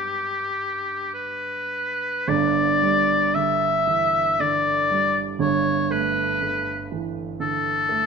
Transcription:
0.00 2.21 G2 soft
0.00 2.22 F#3 soft
0.00 2.22 B3 soft
0.00 2.23 D4 soft
0.00 1.09 G4 medium
0.00 2.23 A4 soft
1.14 2.30 B4 medium
2.28 5.36 G1 medium
2.28 5.37 G2 medium
2.28 3.36 D5 loud
2.82 3.66 G3 medium
3.35 4.19 D3 medium
3.35 4.42 E5 loud
3.87 4.39 E3 soft
4.40 5.21 D3 medium
4.40 5.24 D5 loud
4.90 5.41 G3 medium
5.39 8.06 G1 medium
5.39 8.06 G2 medium
5.39 5.93 C#5 medium
5.91 6.71 A3 medium
5.91 6.91 B4 medium
6.42 7.21 D3 medium
6.92 7.41 E3 medium
7.40 8.06 D3 medium
7.40 8.06 A4 loud
7.89 8.06 A3 medium

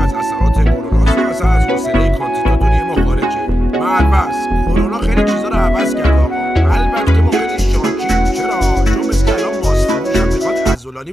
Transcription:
0.00 2.93 A3 medium
0.00 10.76 C#4 medium
0.00 7.29 E4 medium
0.00 2.93 F#4 medium
0.00 10.76 F#4 medium
0.00 10.76 B4 medium
0.00 7.29 C#5 medium
0.00 0.11 A5 loud
0.15 0.60 A5 loud
0.40 0.51 A1 medium
0.56 0.72 A1 medium
0.65 0.88 B3 medium
0.65 0.88 C#4 medium
0.65 0.88 E4 medium
0.92 1.11 A1 loud
1.06 1.16 B3 loud
1.06 1.16 C#4 medium
1.06 1.16 A4 loud
1.06 1.39 E5 medium
1.17 1.33 B3 medium
1.17 1.33 C#4 medium
1.17 1.33 F#4 loud
1.43 1.63 A1 loud
1.43 1.78 F#5 loud
1.68 1.90 B3 medium
1.68 1.91 C#4 medium
1.68 1.91 B4 medium
1.84 2.16 E5 medium
1.94 2.14 F#1 medium
1.94 2.10 B3 medium
1.94 2.10 C#4 medium
1.94 2.10 E4 loud
2.20 2.55 G#5 medium
2.45 2.56 A1 medium
2.45 2.61 B3 medium
2.45 2.61 C#4 medium
2.45 2.61 E4 loud
2.61 2.77 A1 medium
2.61 2.93 G#5 loud
2.96 3.16 E1 loud
2.96 3.12 G#3 medium
2.96 7.29 B3 medium
2.96 3.12 C#4 medium
2.96 3.13 F#4 medium
2.96 7.29 G#4 medium
3.22 3.71 G#3 medium
3.22 3.71 C#4 medium
3.22 3.72 F#4 loud
3.22 3.45 G#5 loud
3.48 3.68 E1 loud
3.73 3.96 G#3 medium
3.73 3.96 C#4 medium
3.73 3.96 F#4 medium
3.89 4.21 G#5 medium
3.99 4.19 C#2 medium
3.99 4.15 G#3 medium
3.99 4.15 C#4 medium
3.99 4.15 E4 medium
4.25 4.71 G#5 medium
4.51 4.61 E1 medium
4.66 4.83 E1 medium
4.76 4.98 G#3 medium
4.76 4.98 C#4 medium
4.76 4.99 E4 medium
5.02 5.21 E1 loud
5.17 5.26 G#3 loud
5.17 5.26 C#4 medium
5.17 5.26 G#4 loud
5.17 5.49 D#5 loud
5.27 5.43 G#3 medium
5.27 5.43 C#4 medium
5.27 5.44 F#4 loud
5.53 5.73 E1 loud
5.53 5.88 E5 loud
5.78 6.01 G#3 medium
5.78 6.01 C#4 medium
5.78 6.01 B4 medium
5.94 6.26 D#5 loud
6.04 6.24 C#2 medium
6.04 6.20 G#3 loud
6.04 6.20 C#4 medium
6.04 6.20 E4 loud
6.30 6.65 F#5 medium
6.55 6.72 E2 medium
6.55 6.71 G#3 medium
6.55 6.71 C#4 medium
6.55 6.72 E4 medium
6.71 6.88 E1 loud
6.71 7.03 G#5 loud
6.96 7.04 G#3 medium
6.96 7.05 C#4 medium
6.96 7.05 G#4 medium
7.07 7.27 E2 medium
7.07 7.22 G#3 medium
7.07 7.23 C#4 medium
7.07 7.23 B4 medium
7.32 7.81 A3 medium
7.32 10.76 A3 medium
7.32 10.76 E4 medium
7.32 7.82 E4 medium
7.32 10.76 F#4 medium
7.32 7.82 G#4 loud
7.32 10.76 C#5 medium
7.32 7.56 F#5 loud
7.32 shaker medium
7.49 shaker soft
7.58 7.78 F#1 loud
7.58 10.76 E4 medium
7.58 shaker medium
7.73 shaker soft
7.83 8.06 A3 medium
7.83 8.06 E4 medium
7.83 8.06 G#4 medium
7.83 shaker medium
7.99 8.31 F#5 medium
7.99 shaker soft
8.09 8.29 E1 medium
8.09 8.25 A3 medium
8.09 8.25 E4 medium
8.09 8.26 F#4 medium
8.09 shaker medium
8.25 shaker soft
8.35 8.81 F#5 medium
8.35 shaker medium
8.51 shaker soft
8.61 8.72 F#1 medium
8.61 shaker medium
8.76 8.93 F#1 medium
8.76 shaker soft
8.86 9.08 A3 medium
8.86 9.09 E4 medium
8.86 9.09 F#4 medium
8.86 shaker soft
9.03 shaker soft
9.12 9.32 F#1 loud
9.12 shaker medium
9.27 9.36 A3 loud
9.27 9.36 E4 medium
9.27 9.37 A4 loud
9.27 9.59 C#5 medium
9.27 shaker soft
9.37 9.53 A3 medium
9.37 9.53 E4 medium
9.37 9.54 G#4 medium
9.37 shaker medium
9.53 shaker soft
9.63 9.83 F#1 loud
9.63 9.98 D#5 loud
9.63 shaker loud
9.79 shaker soft
9.89 10.11 A3 medium
9.89 10.11 E4 medium
9.89 10.12 B4 medium
9.89 shaker medium
10.04 10.36 C#5 loud
10.04 shaker soft
10.14 10.34 E1 medium
10.14 10.30 A3 medium
10.14 10.30 E4 medium
10.14 10.31 F#4 loud
10.14 shaker loud
10.31 shaker soft
10.41 10.75 E5 loud
10.41 shaker medium
10.56 shaker soft
10.66 10.76 F#1 medium
10.66 10.76 A3 medium
10.66 10.76 E4 medium
10.66 10.76 F#4 loud
10.66 shaker loud

